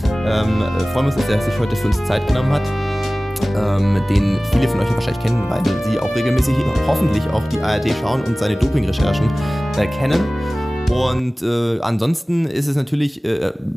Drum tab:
HH |xxxxxx|xxxxxx|xxxxxx|xxxxxx|
SD |---o--|--oo--|---o--|---o--|
BD |o----o|o----o|o----o|o----o|

HH |xxxxxx|
SD |---o--|
BD |o----o|